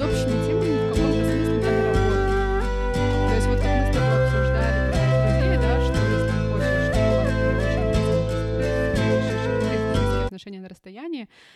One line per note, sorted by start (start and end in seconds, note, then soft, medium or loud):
0.00 0.91 A1 medium
0.00 0.11 A2 medium
0.00 0.12 E3 medium
0.00 0.12 A3 medium
0.00 0.11 C4 medium
0.00 0.61 C4 medium
0.00 0.10 E4 medium
0.00 0.93 E4 medium
0.00 0.12 A4 medium
0.10 0.27 A3 soft
0.10 0.28 C4 soft
0.10 0.28 E4 soft
0.10 0.27 A4 medium
0.28 1.94 E3 medium
0.28 0.60 A3 medium
0.28 0.61 C4 medium
0.28 0.63 E4 medium
0.28 0.63 A4 medium
0.61 0.94 A3 medium
0.61 0.94 C4 medium
0.61 0.94 E4 medium
0.61 0.93 A4 medium
0.65 0.95 A4 medium
0.93 1.91 A1 medium
0.93 1.11 A2 medium
0.93 1.11 E3 medium
0.93 1.12 A3 medium
0.93 1.11 C4 medium
0.93 1.57 E4 medium
0.93 1.11 E4 medium
0.93 1.10 A4 medium
1.11 1.26 A3 soft
1.11 1.28 C4 soft
1.11 1.28 E4 soft
1.11 1.28 A4 soft
1.27 1.60 A3 medium
1.27 1.62 C4 medium
1.27 1.62 E4 medium
1.32 1.63 A4 medium
1.61 1.93 A3 medium
1.61 1.94 C4 medium
1.61 1.95 E4 medium
1.61 2.62 G4 medium
1.61 1.96 A4 medium
1.94 2.91 G1 medium
1.94 2.11 G3 medium
1.94 2.11 D4 medium
1.94 2.11 G4 medium
1.94 2.09 B4 medium
2.10 2.28 G4 soft
2.10 2.27 B4 soft
2.14 2.28 D4 soft
2.28 2.60 G3 medium
2.28 2.61 D4 medium
2.28 2.62 G4 medium
2.32 2.63 B4 medium
2.61 2.93 G3 medium
2.61 3.27 B3 medium
2.61 2.93 D4 medium
2.61 2.94 G4 medium
2.61 3.63 B4 loud
2.61 2.95 B4 medium
2.94 3.91 G1 medium
2.94 3.11 G3 medium
2.94 3.11 D4 medium
2.94 3.11 G4 medium
2.94 3.09 B4 medium
3.10 3.27 D4 soft
3.10 3.27 G4 medium
3.10 3.27 B4 soft
3.27 3.59 G3 medium
3.27 4.01 B3 medium
3.27 3.60 D4 medium
3.27 3.62 G4 medium
3.27 3.62 B4 medium
3.60 3.93 G3 medium
3.60 3.94 D4 medium
3.60 3.94 G4 medium
3.60 3.95 B4 medium
3.60 3.66 E5 medium
3.65 3.94 D5 loud
3.93 4.90 C2 medium
3.93 4.10 C3 medium
3.93 4.10 E3 medium
3.93 4.11 G3 medium
3.93 4.11 C4 medium
3.93 4.11 E4 medium
3.93 4.60 C5 loud
3.93 4.09 C5 medium
4.10 4.26 G3 soft
4.10 4.26 C4 soft
4.10 4.28 E4 medium
4.10 4.27 C5 medium
4.27 4.59 G3 medium
4.27 4.61 C4 medium
4.27 4.62 E4 medium
4.27 4.62 C5 medium
4.58 4.93 G3 soft
4.58 4.93 C4 medium
4.58 4.94 D5 loud
4.63 4.94 E4 medium
4.63 4.94 C5 medium
4.92 5.90 C2 medium
4.92 5.10 C3 medium
4.92 5.10 E3 medium
4.92 5.11 G3 medium
4.92 5.11 C4 medium
4.92 5.12 E4 medium
4.92 5.10 C5 medium
4.92 5.42 E5 loud
4.92 4.97 F#5 medium
5.11 5.26 G3 soft
5.11 5.27 C4 soft
5.11 5.28 E4 soft
5.11 5.28 C5 soft
5.27 5.60 G3 medium
5.27 5.61 C4 medium
5.27 5.62 E4 medium
5.27 5.62 C5 medium
5.41 5.59 C5 medium
5.57 5.94 G3 medium
5.57 5.93 B4 medium
5.62 5.95 C4 medium
5.62 5.95 E4 medium
5.92 6.90 A1 medium
5.92 6.11 A2 medium
5.92 6.11 E3 medium
5.92 6.32 C5 medium
5.96 6.12 A3 medium
5.96 6.12 C4 medium
5.96 6.11 E4 medium
5.96 6.10 C5 medium
6.11 6.26 A3 soft
6.11 6.27 C4 soft
6.11 6.28 E4 soft
6.11 6.28 C5 medium
6.28 7.93 E3 medium
6.28 6.60 A3 medium
6.28 6.61 C4 medium
6.28 6.62 E4 medium
6.28 6.63 C5 medium
6.58 6.93 A3 soft
6.58 6.93 C4 medium
6.58 6.95 D5 loud
6.63 6.93 E4 medium
6.63 6.94 C5 medium
6.93 7.90 A1 medium
6.93 7.10 A2 medium
6.93 7.10 E3 medium
6.93 7.11 A3 medium
6.93 7.11 C4 medium
6.93 7.11 E4 medium
6.93 7.09 C5 medium
6.93 7.26 E5 loud
6.93 6.97 F#5 medium
7.10 7.25 A3 soft
7.10 7.27 C4 soft
7.10 7.28 E4 soft
7.10 7.27 C5 medium
7.25 7.59 A3 medium
7.25 7.60 C4 medium
7.25 7.31 C#5 medium
7.29 7.61 E4 medium
7.29 7.61 C5 medium
7.29 7.62 C5 medium
7.59 7.93 A3 medium
7.59 7.94 C4 medium
7.59 7.95 E4 medium
7.59 7.79 D5 medium
7.63 7.95 C5 medium
7.77 7.83 F#5 medium
7.82 8.11 E5 medium
7.93 8.90 A1 medium
7.93 8.10 A2 medium
7.93 8.11 E3 medium
7.93 8.11 A3 medium
7.93 8.11 C4 medium
7.93 8.11 E4 medium
7.93 8.11 C5 medium
8.12 8.28 A3 soft
8.12 8.29 C4 soft
8.12 8.28 E4 medium
8.12 8.28 C5 medium
8.27 9.94 E3 medium
8.27 8.61 A3 medium
8.27 8.62 C4 medium
8.32 8.63 E4 medium
8.32 8.63 C5 medium
8.62 8.95 A3 medium
8.62 8.95 C4 medium
8.62 8.96 E4 medium
8.62 8.96 C5 medium
8.62 8.99 D5 medium
8.94 9.90 A1 medium
8.94 9.11 A2 medium
8.94 9.12 E3 medium
8.94 9.12 A3 medium
8.94 9.12 C4 medium
8.94 9.10 E4 medium
8.94 9.31 C5 medium
8.98 9.09 C5 medium
9.10 9.27 A3 soft
9.10 9.28 C4 soft
9.10 9.28 E4 soft
9.10 9.27 C5 medium
9.28 9.59 A3 medium
9.28 9.61 C4 medium
9.28 9.62 E4 medium
9.28 9.47 A4 medium
9.28 9.62 C5 medium
9.46 9.64 B4 medium
9.60 9.94 A3 medium
9.60 9.94 C4 medium
9.60 9.95 E4 medium
9.60 9.70 B4 medium
9.60 9.95 C5 medium
9.69 9.96 A4 medium
9.94 10.29 G1 medium
9.94 10.10 G3 medium
9.94 10.11 D4 medium
9.94 10.11 G4 medium
9.94 10.29 B4 medium
9.94 10.09 B4 medium
10.10 10.27 D4 soft
10.10 10.28 G4 medium
10.10 10.27 B4 medium